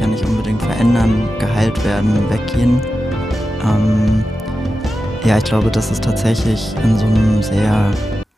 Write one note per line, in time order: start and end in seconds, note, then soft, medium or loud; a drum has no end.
0.00 0.59 G2 medium
0.00 0.60 D3 medium
0.00 0.62 F3 medium
0.00 2.13 G3 medium
0.00 0.60 B3 medium
0.00 8.23 D4 medium
0.00 0.61 F4 medium
0.00 8.23 F4 medium
0.00 0.59 G4 medium
0.00 0.63 B4 medium
0.04 floor tom medium
0.04 high conga medium
0.23 0.53 G1 medium
0.23 kick loud
0.23 snare medium
0.61 0.91 G1 medium
0.61 2.15 G2 medium
0.61 2.15 D3 medium
0.61 2.14 F3 medium
0.61 2.14 B3 medium
0.61 2.17 F4 medium
0.61 2.13 G4 medium
0.61 1.02 C5 medium
0.61 floor tom medium
0.61 mid tom medium
0.61 high conga medium
0.61 low conga medium
1.00 1.30 G1 medium
1.00 1.81 D5 medium
1.00 kick loud
1.38 1.68 G1 medium
1.58 floor tom medium
1.77 2.07 G1 medium
1.77 2.37 B4 medium
1.77 kick loud
1.77 snare medium
1.96 floor tom medium
1.96 high conga medium
2.14 2.46 F1 medium
2.14 3.30 F3 medium
2.14 5.59 A3 medium
2.14 5.59 C4 medium
2.14 3.29 C4 medium
2.14 3.32 D4 medium
2.14 3.30 A4 medium
2.14 mid tom medium
2.14 low conga medium
2.36 3.16 C5 medium
2.36 high conga medium
2.54 2.84 F1 medium
2.54 kick medium
2.54 floor tom medium
2.54 low conga medium
2.93 3.23 F1 medium
3.11 3.31 A4 medium
3.11 floor tom medium
3.11 high conga medium
3.30 3.61 F1 medium
3.30 5.62 F3 medium
3.30 5.22 C4 medium
3.30 5.64 D4 medium
3.30 5.23 A4 medium
3.30 4.91 D5 medium
3.30 kick loud
3.30 snare medium
3.69 4.00 F1 medium
3.69 floor tom medium
3.69 mid tom medium
3.69 high conga medium
3.69 low conga medium
4.08 4.38 F1 medium
4.08 kick loud
4.47 4.77 F1 medium
4.65 floor tom medium
4.84 5.15 F1 medium
4.84 5.39 B4 medium
4.84 kick loud
4.84 snare medium
5.04 floor tom medium
5.04 high conga medium
5.23 5.53 F1 medium
5.23 mid tom medium
5.23 low conga medium
5.43 5.63 C5 medium
5.43 high conga medium
5.61 6.22 G1 medium
5.61 6.75 G2 medium
5.61 6.75 D3 medium
5.61 6.79 F3 medium
5.61 8.23 G3 medium
5.61 6.76 B3 medium
5.61 6.77 F4 medium
5.61 6.76 G4 medium
5.61 6.79 E5 medium
5.61 kick loud
5.61 floor tom medium
5.61 low conga medium
6.19 floor tom medium
6.19 high conga medium
6.38 6.69 G1 medium
6.38 kick loud
6.38 snare medium
6.77 7.08 G1 medium
6.77 8.23 G2 medium
6.77 8.23 D3 medium
6.77 8.23 F3 medium
6.77 8.23 B3 medium
6.77 8.23 F4 medium
6.77 8.23 G4 medium
6.77 7.16 D5 medium
6.77 floor tom medium
6.77 mid tom medium
6.77 high conga medium
6.77 low conga medium
7.16 7.46 G1 medium
7.16 7.56 C5 medium
7.16 kick loud
7.55 7.84 G1 medium
7.55 7.62 B4 medium
7.64 7.70 A4 medium
7.71 7.93 B4 medium
7.71 floor tom medium
7.93 8.23 G1 medium
7.93 8.23 D5 medium
7.93 kick loud
7.93 snare medium
8.12 floor tom medium
8.12 high conga medium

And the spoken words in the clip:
ja nicht unbedingt verändern, geheilt werden, weggehen. Ähm, ja, ich glaube, das ist tatsächlich in so einem sehr